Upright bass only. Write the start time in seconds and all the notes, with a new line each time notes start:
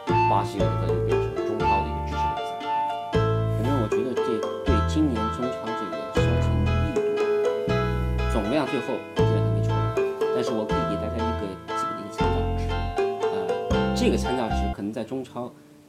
0.10 A1
0.60 A1
1.60 D2
3.14 A1
4.67 E2
6.17 E1
7.67 B1
9.19 A1
10.71 E2
12.20 F1
13.70 C2
14.50 C2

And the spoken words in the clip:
巴西联赛就变成中超的一个支持联赛。反正我觉得这对今年中超这个烧钱的力度，呃，总量最后你现在还没出来，但是我可以给大家一个基本的一个参照值，呃，这个参照值可能在中超，